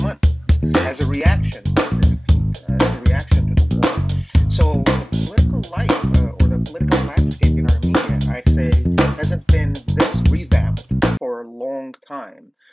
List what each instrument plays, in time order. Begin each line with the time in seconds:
0.23 kick, closed hi-hat
0.49 muted fingered electric bass stroke, kick, closed hi-hat
0.63 fingered electric bass D#2
0.74 fingered electric bass F2, snare, clap, closed hi-hat
1.00 fingered electric bass G1, closed hi-hat
1.14 closed hi-hat
1.26 fingered electric bass G#1, kick, closed hi-hat
1.52 closed hi-hat
1.65 fingered electric bass F#1, closed hi-hat
1.77 snare, clap, closed hi-hat
1.92 fingered electric bass A#1
2.02 kick, closed hi-hat
2.28 fingered electric bass G#1, kick, closed hi-hat
2.54 closed hi-hat
2.68 fingered electric bass C2
2.79 fingered electric bass A#1, snare, clap, closed hi-hat
3.06 fingered electric bass G1, kick, closed hi-hat
3.19 closed hi-hat
3.31 fingered electric bass G#1, kick, closed hi-hat
3.57 kick, closed hi-hat
3.71 fingered electric bass A#1, closed hi-hat
3.83 muted fingered electric bass stroke, snare, clap, closed hi-hat
3.97 fingered electric bass F#1
4.09 closed hi-hat
4.35 fingered electric bass G#1, kick, closed hi-hat
4.61 kick, closed hi-hat
4.74 fingered electric bass A#1
4.86 fingered electric bass C2, snare, clap, closed hi-hat
5.12 fingered electric bass A1, open hi-hat
5.26 closed hi-hat
5.37 fingered electric bass A#1, kick, closed hi-hat
5.63 closed hi-hat
5.77 fingered electric bass G#1
5.89 snare, clap, closed hi-hat
6.03 fingered electric bass C2
6.14 kick, closed hi-hat
6.40 fingered electric bass A#1, kick, closed hi-hat
6.66 closed hi-hat
6.80 fingered electric bass D2
6.91 fingered electric bass C2, snare, clap, closed hi-hat
7.17 fingered electric bass D2, kick, closed hi-hat
7.31 closed hi-hat
7.43 fingered electric bass D#2, kick, closed hi-hat
7.68 kick, closed hi-hat
7.82 fingered electric bass F2, closed hi-hat
7.94 muted fingered electric bass stroke, snare, clap, closed hi-hat
8.09 fingered electric bass C#2
8.21 closed hi-hat
8.46 fingered electric bass D#2, kick, closed hi-hat
8.72 kick, closed hi-hat
8.85 fingered electric bass F2
8.97 fingered electric bass C#2, snare, clap, closed hi-hat
9.23 fingered electric bass G1, closed hi-hat
9.49 fingered electric bass G#1, kick, closed hi-hat
9.75 closed hi-hat
9.88 fingered electric bass F#1, closed hi-hat
10.00 muted fingered electric bass stroke, snare, clap, closed hi-hat
10.14 fingered electric bass A#1
10.26 kick, closed hi-hat
10.51 fingered electric bass G#1, kick, closed hi-hat
10.77 closed hi-hat
10.91 fingered electric bass C2
11.02 fingered electric bass A#1, snare, clap, closed hi-hat